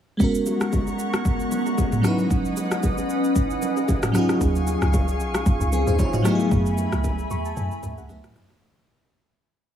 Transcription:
0.17 1.99 G#3 medium
0.17 2.02 G#3 medium
0.17 2.00 B3 medium
0.17 2.02 B3 medium
0.17 2.01 C#4 medium
0.17 4.11 F#5 medium
0.17 2.02 A#5 medium
0.17 2.02 C#6 medium
0.17 kick loud
0.17 low conga medium
0.17 shaker medium
0.22 2.02 F#4 medium
0.22 2.02 A#4 medium
0.35 shaker medium
0.46 high bongo soft
0.46 low bongo soft
0.46 shaker medium
0.61 cross-stick medium
0.61 shaker soft
0.72 kick medium
0.72 high bongo medium
0.72 low bongo medium
0.72 shaker medium
0.87 shaker medium
0.99 shaker medium
1.14 cross-stick loud
1.14 shaker soft
1.25 kick loud
1.25 low conga medium
1.25 shaker medium
1.40 shaker medium
1.52 low bongo medium
1.52 shaker loud
1.66 high bongo medium
1.66 shaker soft
1.78 kick medium
1.78 high bongo medium
1.78 shaker medium
1.92 mid tom loud
1.92 shaker medium
2.02 4.09 F#3 medium
2.02 4.10 C#4 medium
2.02 4.13 C#4 medium
2.02 4.11 D#4 medium
2.02 4.13 B4 medium
2.02 4.13 D#5 medium
2.02 4.13 D#6 medium
2.02 cross-stick medium
2.02 low conga medium
2.02 shaker loud
2.06 4.12 E4 medium
2.06 4.13 B4 medium
2.19 low bongo medium
2.19 shaker soft
2.30 kick loud
2.30 low conga medium
2.30 shaker medium
2.45 shaker medium
2.57 high bongo soft
2.57 low bongo soft
2.57 shaker medium
2.71 cross-stick medium
2.71 shaker soft
2.83 kick medium
2.83 high bongo medium
2.83 low bongo medium
2.83 shaker medium
2.98 shaker medium
3.10 shaker medium
3.24 shaker soft
3.36 kick loud
3.36 low conga medium
3.36 shaker medium
3.50 shaker medium
3.62 low bongo medium
3.62 shaker loud
3.77 high bongo medium
3.77 shaker soft
3.88 kick medium
3.88 high bongo medium
3.88 shaker medium
4.03 cross-stick loud
4.03 mid tom loud
4.03 shaker medium
4.12 6.20 F#3 medium
4.12 5.69 C#4 medium
4.12 5.70 D#4 medium
4.12 6.23 G#4 medium
4.12 6.23 F5 medium
4.12 6.23 G#5 medium
4.12 6.23 C#6 medium
4.12 cross-stick medium
4.12 low conga medium
4.12 shaker medium
4.17 5.70 F4 medium
4.17 5.71 G#4 medium
4.29 cross-stick medium
4.29 low bongo medium
4.29 shaker soft
4.41 4.76 D#2 loud
4.41 kick loud
4.41 low conga medium
4.41 shaker medium
4.55 shaker medium
4.67 high bongo soft
4.67 low bongo soft
4.67 shaker medium
4.82 5.21 C#2 medium
4.82 cross-stick medium
4.82 shaker medium
4.93 kick medium
4.93 high bongo medium
4.93 low bongo medium
4.93 shaker medium
5.08 shaker medium
5.20 5.43 B1 medium
5.20 shaker medium
5.34 cross-stick loud
5.34 shaker soft
5.46 5.59 A#1 loud
5.46 kick loud
5.46 low conga medium
5.46 shaker medium
5.61 5.83 C#2 loud
5.61 shaker soft
5.72 5.87 C4 medium
5.72 5.87 G#4 medium
5.72 low bongo medium
5.72 shaker loud
5.87 5.97 D#2 loud
5.87 5.99 D#4 medium
5.87 5.98 C5 medium
5.87 high bongo medium
5.87 shaker medium
5.99 6.13 F4 medium
5.99 6.13 C#5 medium
5.99 kick medium
5.99 high bongo medium
5.99 shaker medium
6.13 6.39 F#4 medium
6.13 6.39 D#5 medium
6.13 mid tom loud
6.13 shaker medium
6.22 8.04 F#3 medium
6.22 8.05 A3 medium
6.22 8.60 A3 medium
6.22 8.06 B3 medium
6.22 8.60 E5 medium
6.22 8.60 G#5 medium
6.22 8.60 B5 medium
6.22 cross-stick medium
6.22 low conga medium
6.22 shaker loud
6.27 8.07 E4 medium
6.27 6.34 G4 medium
6.35 8.11 G#4 medium
6.40 low bongo medium
6.40 shaker soft
6.51 6.87 F#2 loud
6.51 kick loud
6.51 low conga medium
6.51 shaker medium
6.66 shaker medium
6.78 high bongo soft
6.78 low bongo medium
6.78 shaker medium
6.92 7.25 C#2 medium
6.92 cross-stick medium
6.92 shaker medium
7.04 kick medium
7.04 high bongo medium
7.04 low bongo medium
7.04 shaker medium
7.19 shaker medium
7.30 7.53 E2 medium
7.30 7.44 C#6 medium
7.30 shaker medium
7.45 7.56 A5 medium
7.45 shaker soft
7.57 7.69 F#2 loud
7.57 7.95 G#5 medium
7.57 low conga medium
7.57 shaker medium
7.71 shaker medium
7.83 7.96 D#2 medium
7.83 mid tom medium
7.83 low bongo medium
7.83 shaker loud
7.98 8.08 C#2 medium
7.98 8.09 F#5 medium
7.98 high bongo medium
7.98 shaker soft
8.08 8.22 C#2 medium
8.08 8.61 F#3 medium
8.08 8.62 A3 medium
8.08 8.62 B3 medium
8.08 8.63 E4 medium
8.08 8.63 B4 medium
8.08 8.34 E5 medium
8.08 high bongo medium
8.08 shaker medium
8.24 cross-stick loud
8.24 mid tom loud
8.24 shaker medium
8.35 8.48 F#2 medium
8.35 8.60 D#5 medium
8.35 cross-stick medium
8.35 low conga medium
8.35 shaker loud
8.50 cross-stick medium
8.50 low bongo medium
8.50 shaker soft

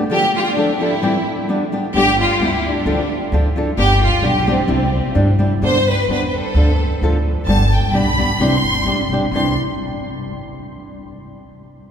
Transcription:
0.10 0.24 D3 medium
0.10 0.25 F3 medium
0.10 0.25 D4 medium
0.10 0.25 F4 medium
0.10 0.33 G4 loud
0.10 0.25 A4 medium
0.36 0.40 F4 medium
0.36 0.45 G4 medium
0.44 0.56 F4 loud
0.56 0.71 F3 medium
0.56 0.78 D4 medium
0.56 0.71 D4 medium
0.56 0.71 F4 medium
0.56 0.71 A4 medium
0.80 0.93 F3 medium
0.80 0.93 D4 medium
0.80 1.48 E4 medium
0.80 0.94 F4 medium
0.80 0.94 A4 medium
1.02 1.16 G2 medium
1.02 1.16 E3 medium
1.02 1.17 G3 medium
1.02 1.17 C4 medium
1.02 1.17 E4 medium
1.02 1.17 G4 medium
1.49 1.63 G3 medium
1.49 1.63 B3 medium
1.49 1.63 D4 medium
1.49 1.64 G4 medium
1.72 1.86 G3 medium
1.72 1.86 B3 medium
1.72 1.86 D4 medium
1.72 1.86 G4 medium
1.94 2.24 G1 medium
1.94 2.10 G2 medium
1.94 2.10 D3 medium
1.94 2.10 G3 medium
1.94 2.10 B3 medium
1.94 2.10 D4 medium
1.94 2.17 G4 loud
1.94 2.10 G4 medium
2.21 2.42 F4 loud
2.39 2.70 D2 medium
2.39 2.55 G3 medium
2.39 2.56 B3 medium
2.39 2.56 D4 medium
2.39 2.56 G4 medium
2.45 2.67 E4 medium
2.67 3.34 D4 medium
2.86 3.16 D2 medium
2.86 3.01 D3 medium
2.86 3.01 F3 medium
2.86 3.01 D4 medium
2.86 3.01 F4 medium
2.86 3.01 A4 medium
3.32 3.62 D2 loud
3.32 3.48 F3 medium
3.32 3.48 D4 medium
3.32 3.48 F4 medium
3.32 3.48 A4 medium
3.56 3.69 F3 medium
3.56 3.70 D4 medium
3.56 3.70 F4 medium
3.56 3.70 A4 medium
3.77 4.07 G1 loud
3.77 3.92 G2 medium
3.77 3.92 D3 medium
3.77 3.92 G3 medium
3.77 3.93 B3 medium
3.77 3.92 D4 medium
3.77 3.93 G4 medium
3.77 4.01 G4 loud
4.04 4.25 F4 loud
4.22 4.52 B1 medium
4.22 4.37 G3 medium
4.22 4.37 B3 medium
4.22 4.38 D4 medium
4.22 4.38 G4 medium
4.22 4.48 G4 medium
4.47 4.60 G3 medium
4.47 4.60 B3 medium
4.47 5.41 C4 medium
4.47 4.61 D4 medium
4.47 4.60 G4 medium
4.68 4.98 C2 medium
4.68 4.83 C3 medium
4.68 4.83 G3 medium
4.68 4.83 D4 medium
4.68 4.83 E4 medium
4.68 4.83 G4 medium
5.15 5.46 G2 medium
5.15 5.29 G3 medium
5.15 5.30 D4 medium
5.15 5.30 E4 medium
5.15 5.30 G4 medium
5.39 5.52 G3 medium
5.39 5.53 D4 medium
5.39 5.53 E4 medium
5.39 5.53 G4 medium
5.62 5.92 G2 medium
5.62 5.77 G2 medium
5.62 5.77 D3 medium
5.62 5.77 G3 medium
5.62 5.77 B3 medium
5.62 5.77 D4 medium
5.62 5.77 B4 medium
5.62 5.86 C5 loud
5.88 6.10 B4 medium
6.08 6.39 E2 medium
6.08 6.24 G3 medium
6.08 6.24 B3 medium
6.08 6.24 D4 medium
6.08 6.25 B4 medium
6.08 6.26 B4 medium
6.29 6.35 B4 medium
6.36 7.03 A4 medium
6.55 6.85 D2 medium
6.55 6.70 D3 medium
6.55 6.70 F3 medium
6.55 6.71 D4 medium
6.55 6.70 F4 medium
6.55 6.71 A4 medium
7.01 7.31 D2 medium
7.01 7.16 F3 medium
7.01 7.17 D4 medium
7.01 7.17 F4 medium
7.01 7.17 A4 medium
7.46 7.77 G1 loud
7.46 7.62 G2 medium
7.46 7.62 D3 medium
7.46 7.62 G3 medium
7.46 7.62 B3 medium
7.46 7.63 D4 medium
7.46 7.63 G4 medium
7.46 7.69 A5 loud
7.72 7.94 G5 medium
7.92 8.22 B1 medium
7.92 8.08 G3 medium
7.92 8.08 B3 medium
7.92 8.08 D4 medium
7.92 8.08 G4 medium
7.92 8.40 B5 medium
8.18 8.31 G3 medium
8.18 8.31 B3 medium
8.18 8.31 D4 medium
8.18 8.32 G4 medium
8.38 8.54 C2 medium
8.38 8.54 C3 medium
8.38 8.55 E3 medium
8.38 8.55 G3 medium
8.38 8.55 C4 medium
8.38 8.55 D4 medium
8.38 8.55 G4 medium
8.38 9.11 C6 loud
8.63 8.83 G1 medium
8.86 9.08 A1 medium
8.86 9.00 G3 medium
8.86 9.01 C4 medium
8.86 9.01 D4 medium
8.86 9.01 G4 medium
9.10 9.30 B1 medium
9.10 9.25 G3 medium
9.10 9.25 C4 medium
9.10 9.25 D4 medium
9.10 9.25 G4 medium
9.31 9.55 C2 medium
9.31 9.52 C3 medium
9.31 9.53 E3 medium
9.31 9.53 G3 medium
9.31 9.53 C4 medium
9.31 9.53 D4 medium
9.31 9.55 C6 medium
9.36 9.54 G4 medium

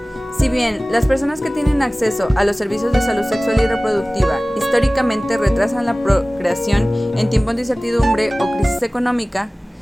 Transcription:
0.00 0.35 B2 medium
0.00 0.15 F#4 medium
0.00 0.74 B4 medium
0.16 0.79 F#4 medium
0.39 0.98 F#3 medium
0.39 2.27 D#4 medium
0.39 kick medium
0.79 2.05 F#4 medium
1.02 1.61 F#3 medium
1.02 kick medium
1.42 2.27 B4 medium
1.65 2.24 F#3 medium
1.65 kick medium
2.06 2.70 F#4 medium
2.30 2.89 F#2 medium
2.30 kick medium
2.70 3.33 C#4 medium
2.93 3.52 F#3 medium
2.93 5.47 A#3 medium
2.93 3.32 F#5 medium
2.93 kick medium
3.32 4.60 C#4 medium
3.32 3.58 E5 medium
3.57 4.15 C#3 medium
3.57 4.23 F#5 loud
3.57 kick medium
3.97 4.81 A#4 medium
4.20 4.79 F#3 medium
4.20 4.60 C#5 medium
4.20 kick medium
4.60 5.22 C#4 medium
4.60 6.71 C#5 medium
4.83 5.42 F#2 medium
4.83 kick medium
5.22 5.87 C#4 medium
5.46 6.06 F#3 medium
5.46 7.38 A#3 medium
5.46 kick medium
5.88 7.76 C#4 medium
6.10 6.69 C#3 medium
6.10 kick medium
6.50 7.34 A#4 medium
6.73 7.12 A#2 medium
6.73 kick medium
7.13 7.37 B2 medium
7.36 7.95 C#3 medium
7.36 kick medium
7.76 8.38 F4 soft
7.99 8.58 G#3 medium
7.99 8.79 C#4 medium
7.99 8.11 A5 medium
7.99 kick medium
8.31 8.39 G5 medium
8.39 8.79 F4 medium
8.39 8.64 G#5 medium
8.62 8.79 G#2 medium
8.62 8.79 F5 medium
8.62 kick medium

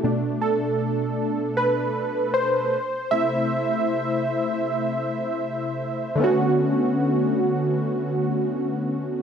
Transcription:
0.04 2.69 B2 medium
0.04 2.69 A3 soft
0.04 2.70 D4 medium
0.42 1.53 A4 medium
1.57 2.37 B4 medium
2.34 3.13 C5 medium
3.11 4.23 C3 medium
3.11 4.23 A3 soft
3.11 4.24 E4 medium
3.11 5.77 E5 loud
6.15 9.22 D3 medium
6.15 9.22 A3 medium
6.20 9.22 B3 medium
6.20 9.22 C#4 medium
6.24 9.22 F#4 medium

